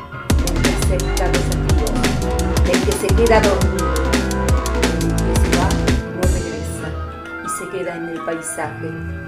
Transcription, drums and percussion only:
0.30 kick, closed hi-hat, ride
0.39 snare
0.47 closed hi-hat, ride
0.56 snare
0.65 snare, closed hi-hat, ride
0.73 snare
0.82 kick, snare, closed hi-hat, ride
1.00 closed hi-hat, ride
1.17 closed hi-hat, ride
1.26 snare
1.35 snare, closed hi-hat, ride
1.52 closed hi-hat, ride
1.69 kick, closed hi-hat, ride
1.78 snare
1.87 closed hi-hat, ride
1.96 snare
2.04 snare, closed hi-hat, ride
2.13 snare
2.22 open hi-hat, ride
2.31 ride
2.39 closed hi-hat, ride
2.57 kick, closed hi-hat, ride
2.65 snare
2.74 snare, closed hi-hat, open hi-hat
2.83 kick, snare
2.92 snare, closed hi-hat, ride
3.00 snare
3.09 kick, closed hi-hat, ride
3.18 snare
3.26 closed hi-hat, ride
3.35 snare
3.44 snare, closed hi-hat, ride
3.53 snare
3.61 kick, snare, closed hi-hat, ride
3.79 closed hi-hat, ride
3.96 closed hi-hat, ride
4.05 snare
4.14 snare, closed hi-hat, ride
4.31 closed hi-hat, ride
4.49 kick, closed hi-hat, ride
4.57 snare
4.66 closed hi-hat, ride
4.75 snare
4.83 snare, closed hi-hat, ride
4.92 snare
5.01 open hi-hat, ride
5.10 ride
5.18 closed hi-hat, ride
5.36 kick, closed hi-hat, ride
5.44 snare
5.53 snare, closed hi-hat, open hi-hat
5.62 kick, snare
5.71 snare, closed hi-hat, ride
5.79 snare
5.88 kick, snare
6.23 kick, crash

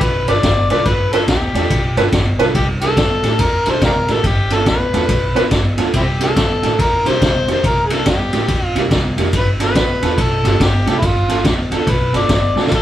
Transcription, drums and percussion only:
0.01 kick, snare, ride
0.28 snare, ride
0.43 kick, snare, ride
0.70 snare, ride
0.85 kick, snare, ride
1.13 snare, ride
1.28 kick, snare, ride
1.55 snare, ride
1.70 kick, snare, ride
1.97 snare, ride
2.12 kick, snare, ride
2.39 snare, ride
2.55 kick, snare, ride
2.81 snare, ride
2.97 kick, snare, ride
3.24 snare, ride
3.39 kick, snare, ride
3.66 snare, ride
3.81 kick, snare, ride
4.08 snare, ride
4.24 kick, snare, ride
4.50 snare, ride
4.66 kick, snare, ride
4.94 snare, ride
5.09 kick, snare, ride
5.36 snare, ride
5.51 kick, snare, ride
5.78 snare, ride
5.94 kick, snare, ride
6.21 snare, ride
6.36 kick, snare, ride
6.63 snare, ride
6.79 kick, snare, ride
7.06 snare, ride
7.21 kick, snare, ride
7.48 snare, ride
7.64 kick, snare, ride
7.90 snare, ride
8.06 kick, snare, ride
8.33 snare, ride
8.48 kick, snare, ride
8.76 snare, ride
8.91 kick, snare, ride
9.18 snare, ride
9.33 kick, snare, ride
9.60 snare, ride
9.75 kick, snare, ride
10.03 snare, ride
10.18 kick, snare, ride
10.45 snare, ride
10.60 kick, snare, ride
10.87 snare, ride
11.02 kick, snare, ride
11.29 snare, ride
11.45 kick, snare, ride
11.72 snare, ride
11.87 kick, snare, ride
12.14 snare, ride
12.29 kick, snare, ride
12.57 snare
12.67 snare
12.72 kick, snare, ride

